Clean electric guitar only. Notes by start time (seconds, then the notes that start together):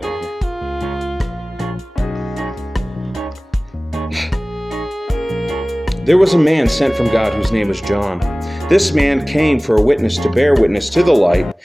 0.03 F4 G#4 C#5
0.81 F4 G#4 C#5
1.59 F4 G#4 C#5
2.37 D#4 G#4 C#5
3.15 D#4 G#4 C#5
3.93 D#4 G#4 C#5
4.71 D#4 G#4 C#5
5.49 F4 G#4 C#5
6.27 F4 G#4 C#5
7.05 F4 G#4 C#5
7.83 F4 G#4 C#5
8.61 F4 G#4 C#5
9.38 F4 G#4 C#5
10.17 F4 G#4 C#5
10.95 F4 G#4 C#5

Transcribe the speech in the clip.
in here. There was a man sent from God whose name was John. This man came for a witness to bear witness to the light,